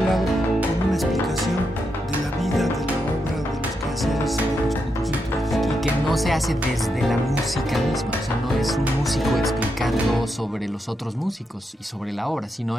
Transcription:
Already playing: nylon-string guitar C#3 E3 A3 C#4 A4
0.07 fretless electric bass A1, nylon-string guitar A3 C#4 E4, cajon bass, clap
0.17 nylon-string guitar E3 A3 C#4 E4
0.22 nylon-string guitar E3 A3 C#4 E4
0.26 nylon-string guitar C#3 E3 A3 C#4 E4 A4, cajon bass, cajon slap
0.36 fretless electric bass A1
0.44 nylon-string guitar A3 C#4 E4 A4, cajon slap
0.63 muted nylon-string guitar stroke, cajon bass, cajon slap, clap
0.73 fretless electric bass A1
0.81 fretless electric bass D2, nylon-string guitar A3 C#4 E4 A4, clap
1.01 fretless electric bass G1, nylon-string guitar D3 F3 A#3 D4 G4, cajon bass
1.20 nylon-string guitar A#3 D4 G4
1.30 fretless electric bass G1
1.38 nylon-string guitar F3 A#3 D4 G4, muted nylon-string guitar stroke, cajon slap, clap
1.57 fretless electric bass G1, nylon-string guitar A#3 D4 G4, cajon bass, clap
1.76 nylon-string guitar D3 F3 A#3 D4 G4, muted nylon-string guitar stroke, cajon bass, cajon slap
1.86 fretless electric bass G1
1.95 nylon-string guitar A#3 D4 G4, cajon slap
2.13 muted nylon-string guitar stroke, cajon slap, clap
2.24 fretless electric bass G1
2.33 fretless electric bass G1, nylon-string guitar A#3 D4 G4, clap
2.51 fretless electric bass G1, nylon-string guitar D3 F3 A#3 D4 G4, cajon bass
2.69 nylon-string guitar A#3 D4 G4, cajon slap
2.81 fretless electric bass G1
2.88 nylon-string guitar F3 A#3 D4 G4, muted nylon-string guitar stroke, cajon slap, clap
3.07 fretless electric bass G1, nylon-string guitar A#3 D4 G4, cajon bass, clap
3.26 nylon-string guitar D3 F3 A#3 D4 G4, muted nylon-string guitar stroke, cajon bass, cajon slap
3.37 fretless electric bass G1
3.45 nylon-string guitar A#3 D4 G4
3.63 muted nylon-string guitar stroke, cajon bass, cajon slap, clap
3.74 fretless electric bass G1
3.83 fretless electric bass G1, nylon-string guitar A#3 D4 G4, clap
4.01 fretless electric bass A1, nylon-string guitar C#3 E3 A3 C#4 E4 A4, cajon bass
4.20 nylon-string guitar A3 C#4 E4 A4, cajon slap
4.30 fretless electric bass A1
4.38 nylon-string guitar E3 A3 C#4 E4 A4, cajon slap, clap
4.57 fretless electric bass A1, nylon-string guitar A3 C#4 E4 A4, cajon bass
4.75 muted nylon-string guitar stroke, cajon bass, cajon slap
4.87 fretless electric bass A1
4.95 nylon-string guitar A3 C#4 E4, cajon slap
5.14 cajon slap, clap
5.24 fretless electric bass A1
5.32 fretless electric bass A1, nylon-string guitar A3 C#4 A4
5.51 fretless electric bass A1, nylon-string guitar C#3 E3 A3 C#4 E4 A4, cajon bass
5.69 nylon-string guitar A3 C#4 E4 A4
5.80 fretless electric bass A1
5.88 nylon-string guitar E3 A3 C#4 E4 A4, cajon slap, clap
6.06 fretless electric bass A1, nylon-string guitar A3 C#4 E4 A4, cajon bass
6.25 muted nylon-string guitar stroke, cajon bass
6.36 fretless electric bass A1
6.43 nylon-string guitar A3 C#4 E4, cajon slap
6.63 cajon bass, cajon slap, clap
6.73 fretless electric bass A1
6.81 fretless electric bass F#1, nylon-string guitar A3 C#4 A4, clap
7.00 fretless electric bass G1, nylon-string guitar D3 F3 A#3 D4 G4, cajon bass
7.20 nylon-string guitar A#3 D4 G4, cajon slap
7.28 fretless electric bass G1
7.36 nylon-string guitar F3 A#3 D4 G4, muted nylon-string guitar stroke, cajon slap, clap
7.55 fretless electric bass G1, nylon-string guitar A#3 D4 G4, cajon bass, clap
7.65 nylon-string guitar F3 A#3 D4 G4
7.70 nylon-string guitar F3 A#3 D4 G4
7.74 nylon-string guitar D3 F3 A#3 D4 G4, muted nylon-string guitar stroke, cajon bass, cajon slap
7.84 fretless electric bass G1
7.93 nylon-string guitar A#3 D4 G4
8.12 muted nylon-string guitar stroke, cajon bass, cajon slap, clap
8.22 fretless electric bass G1
8.31 fretless electric bass G1, nylon-string guitar A#3 D4 G4
8.49 fretless electric bass A1, nylon-string guitar C#3 E3 A3 C#4 E4 A4, cajon bass
8.67 nylon-string guitar A3 C#4 E4 A4, cajon slap
8.78 fretless electric bass A1
8.86 nylon-string guitar E3 A3 C#4 E4, muted nylon-string guitar stroke, cajon slap, clap
9.05 fretless electric bass A1, nylon-string guitar A3 C#4 E4 A4, cajon bass, clap
9.15 nylon-string guitar E3 A3 C#4 A4
9.20 nylon-string guitar E3 A3 C#4 A4
9.24 nylon-string guitar C#3 E3 A3 C#4 A4, cajon bass
9.34 fretless electric bass A1
9.44 nylon-string guitar A3 C#4 E4 A4, cajon slap
9.62 fretless electric bass G1, muted nylon-string guitar stroke, cajon bass, clap
9.80 fretless electric bass A1, nylon-string guitar A3 C#4 E4 A4, cajon bass, clap
9.87 nylon-string guitar C#3 E3 A3 C#4 E4 A4
9.92 nylon-string guitar C#3 E3 A3 C#4 E4 A4
9.96 nylon-string guitar C#3 E3 A3 C#4 E4 A4, clap
10.00 fretless electric bass A1, nylon-string guitar A2 C#3 E3 A3 C#4 E4 A4, cajon bass

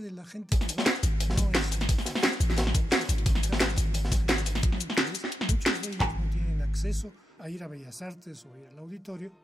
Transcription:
0.52 kick, closed hi-hat
0.61 snare, closed hi-hat
0.69 closed hi-hat, cabasa
0.78 snare
0.86 snare, closed hi-hat
0.95 cabasa
1.03 808-style bass G#1, closed hi-hat, cabasa
1.20 closed hi-hat
1.30 snare
1.37 808-style bass G#1, kick, closed hi-hat, cabasa
1.55 snare, closed hi-hat
1.64 closed hi-hat, cabasa
1.71 closed hi-hat, cabasa
1.81 snare, closed hi-hat
1.89 kick, closed hi-hat
1.98 snare, closed hi-hat
2.06 snare, closed hi-hat, cabasa
2.15 snare
2.23 snare, closed hi-hat
2.33 cabasa
2.40 808-style bass A1, closed hi-hat, open hi-hat, cabasa
2.50 snare, closed hi-hat
2.56 snare, closed hi-hat
2.67 snare
2.75 kick, closed hi-hat, cabasa
2.92 snare, closed hi-hat, open hi-hat
3.01 closed hi-hat, cabasa
3.09 808-style bass G#1, closed hi-hat, cabasa
3.18 closed hi-hat
3.26 kick, closed hi-hat
3.35 snare, closed hi-hat
3.43 closed hi-hat, cabasa
3.52 snare
3.60 snare, closed hi-hat
3.70 cabasa
3.76 808-style bass G#1, closed hi-hat, cabasa
3.94 closed hi-hat
4.05 snare
4.12 808-style bass G#1, kick, closed hi-hat, cabasa
4.28 snare, closed hi-hat
4.38 closed hi-hat, cabasa
4.46 closed hi-hat, cabasa
4.55 snare, closed hi-hat
4.63 kick, closed hi-hat
4.72 snare
4.80 closed hi-hat, cabasa
4.90 snare
4.98 snare, closed hi-hat
5.07 cabasa
5.15 open hi-hat, cabasa
5.24 snare
5.32 closed hi-hat
5.41 snare
5.49 kick, closed hi-hat, cabasa
5.66 snare, closed hi-hat
5.75 closed hi-hat, cabasa
5.83 closed hi-hat, cabasa
5.92 closed hi-hat
6.00 808-style bass G#1, kick, clap

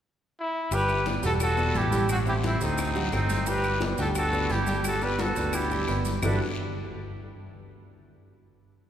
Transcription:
0.40 trumpet E4
0.71 fingered electric bass G1, grand piano G3 G4 G5, flute G4, trumpet B4, high bongo, high conga, long guiro, maracas
0.89 high bongo, high conga, claves, maracas
1.05 grand piano B3 B4 D5, high bongo, high conga, short guiro, maracas
1.22 fingered electric bass E1, grand piano G3 G4 G5, flute F#4, trumpet A4, high bongo, high conga, short guiro, maracas
1.40 flute F#4, trumpet A4, high bongo, long guiro, claves, maracas
1.57 grand piano B3 B4 D5, high bongo, high conga, maracas
1.74 fingered electric bass A1, flute E4, trumpet G4, high bongo, low bongo, high conga, short guiro, maracas
1.91 grand piano G3 G4 G5, high conga, short guiro, maracas
2.09 flute C4, trumpet F#4, high bongo, high conga, long guiro, claves, maracas
2.26 grand piano C4 C5 E5, flute E4, trumpet G4, high bongo, high conga, maracas
2.43 flute C4, trumpet E4, high bongo, high conga, short guiro, maracas
2.61 fingered electric bass D2, grand piano A3 A4 C5, flute C4, trumpet D#4, high bongo, high conga, short guiro, maracas
2.78 high bongo, high conga, long guiro, claves, maracas
2.95 grand piano F#3 F#4 F#5, high bongo, high conga, maracas
3.11 fingered electric bass G1, grand piano A3 A4 C5, flute C4, trumpet D#4, high bongo, low bongo, high conga, short guiro, claves, maracas
3.29 high conga, short guiro, maracas
3.46 grand piano G3 G4 G5, flute G4, trumpet B4, high bongo, high conga, long guiro, maracas
3.64 high bongo, high conga, claves, maracas
3.80 grand piano B3 B4 D5, high bongo, high conga, short guiro, maracas
3.97 fingered electric bass D2, grand piano G3 G4 G5, flute F#4, trumpet A4, high bongo, high conga, short guiro, maracas
4.15 flute F#4, trumpet A4, high bongo, high conga, long guiro, claves, maracas
4.32 grand piano B3 B4 D5, high bongo, high conga, maracas
4.50 fingered electric bass G1, flute E4, trumpet G4, high bongo, low bongo, high conga, short guiro, maracas
4.67 grand piano G3 G4 G5, high conga, short guiro, maracas
4.84 flute F#4, trumpet A4, high bongo, high conga, long guiro, claves, maracas
5.01 grand piano B3 B4 D5, flute G4, trumpet B4, high bongo, high conga, maracas
5.18 flute F#4, trumpet A4, high bongo, high conga, short guiro, maracas
5.35 fingered electric bass D2, grand piano B3 B4 D5, high bongo, high conga, short guiro, maracas
5.53 flute E4, trumpet G4, high bongo, high conga, long guiro, claves, maracas
5.71 grand piano G3 G4 G5, high bongo, high conga, maracas
5.88 fingered electric bass G1, grand piano B3 B4 D5, high bongo, low bongo, high conga, short guiro, claves, maracas
6.05 high conga, short guiro, maracas
6.22 fingered electric bass G1, grand piano G3 D4 E4 F#4 G4 A4, trumpet D4, flute B4, low bongo, low conga, long guiro, claves, maracas

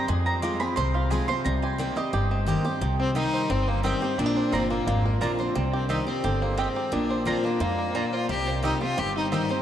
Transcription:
Already playing: five-string banjo C4
0.08 steel-string acoustic guitar F2, upright bass F2, five-string banjo G#4, mandolin G#5
0.26 five-string banjo C4, mandolin A#5
0.42 steel-string acoustic guitar F3 G#3 C4 F4, five-string banjo F4, mandolin D6
0.60 steel-string acoustic guitar C4 F4, five-string banjo G#4, mandolin B5
0.76 upright bass C2, steel-string acoustic guitar C3, five-string banjo C5, mandolin C6
0.94 five-string banjo F4, mandolin F5
1.10 steel-string acoustic guitar F3 G#3 C4 F4, five-string banjo G#4, mandolin G#5
1.28 steel-string acoustic guitar C4 F4, five-string banjo C5, mandolin C6
1.44 upright bass C2, steel-string acoustic guitar C3, five-string banjo G3, mandolin A#5
1.62 five-string banjo G4, mandolin G#5
1.78 steel-string acoustic guitar D#3 A#3 C4 G4, five-string banjo G3, mandolin G5
1.96 steel-string acoustic guitar C4 G4, five-string banjo G4, mandolin D#5
2.13 upright bass G1, steel-string acoustic guitar G2, five-string banjo G4
2.31 five-string banjo C4
2.46 steel-string acoustic guitar D#3 A#3 C4 G4, five-string banjo G4
2.65 steel-string acoustic guitar C4 G4, five-string banjo G4
2.81 upright bass C2, steel-string acoustic guitar C3, five-string banjo G4
3.00 five-string banjo C4, fiddle C4
3.15 steel-string acoustic guitar D#3 G3 C4 G4, mandolin C4 G4 D#5 G5, fiddle D#4, five-string banjo G4
3.34 five-string banjo C5
3.50 upright bass G1, steel-string acoustic guitar G2, fiddle C4, five-string banjo C4
3.68 fiddle A#3, five-string banjo G4
3.83 steel-string acoustic guitar D#3 G3 C4 G4, mandolin C4 G4 D#5 G5, fiddle C4, five-string banjo C5
4.02 steel-string acoustic guitar C4 G4, five-string banjo G4
4.18 upright bass A#1, steel-string acoustic guitar A#2, five-string banjo C4, fiddle D4
4.26 five-string banjo D4
4.36 five-string banjo C5
4.52 upright bass G1, steel-string acoustic guitar F3 A#3 D4 F4, mandolin A#3 F4 D5 A#5, fiddle C4, five-string banjo A#4
4.70 fiddle A#3, five-string banjo D4, steel-string acoustic guitar D4 F4
4.87 upright bass G#1, steel-string acoustic guitar F2, five-string banjo F4
5.06 five-string banjo A#4
5.21 upright bass A#1, steel-string acoustic guitar F3 A#3 D4 F4, mandolin A#3 F4 D5 A#5, five-string banjo D4
5.39 steel-string acoustic guitar D4 F4, five-string banjo C5
5.55 upright bass C2, steel-string acoustic guitar C3, five-string banjo C4
5.73 fiddle C4, five-string banjo G4
5.89 steel-string acoustic guitar D#3 G3 C4 G4, mandolin C4 G4 D#5 G5, fiddle D#4, five-string banjo G4
6.07 fiddle C4, steel-string acoustic guitar C4 G4, five-string banjo C5
6.24 upright bass G1, steel-string acoustic guitar D3, five-string banjo G4
6.42 fiddle A#3, five-string banjo C5
6.57 steel-string acoustic guitar G#3, mandolin C4 G4 D#5 G5, fiddle C4, five-string banjo G4
6.76 five-string banjo G4
6.92 upright bass A#1, steel-string acoustic guitar A#2, five-string banjo D4, fiddle D4
7.10 five-string banjo C5
7.25 steel-string acoustic guitar F3 A#3 D4 F4, mandolin A#3 F4 D5 A#5, fiddle C4, five-string banjo A#4
7.44 fiddle A#3, five-string banjo D4, steel-string acoustic guitar D4 F4
7.60 upright bass F2, steel-string acoustic guitar G#2, five-string banjo F4
7.79 five-string banjo A#4
7.95 steel-string acoustic guitar A#2, mandolin A#3 F4 D5 A#5, five-string banjo D4
8.13 fiddle F4, five-string banjo C5
8.29 upright bass C2, steel-string acoustic guitar C3, five-string banjo C4, fiddle G4
8.47 five-string banjo C5
8.63 steel-string acoustic guitar D#3 G3 C4 G4, mandolin C4 G4 D#5 G5, fiddle D#4, five-string banjo G4
8.81 five-string banjo C4, steel-string acoustic guitar C4 G4, fiddle F4
8.98 upright bass G1, steel-string acoustic guitar G2, five-string banjo G4, fiddle G4
9.16 fiddle D#4, five-string banjo G4
9.32 steel-string acoustic guitar D#3 G3 C4 G4, mandolin C4 G4 D#5 G5, five-string banjo C4, fiddle D#4
9.49 steel-string acoustic guitar C4 G4, five-string banjo C5

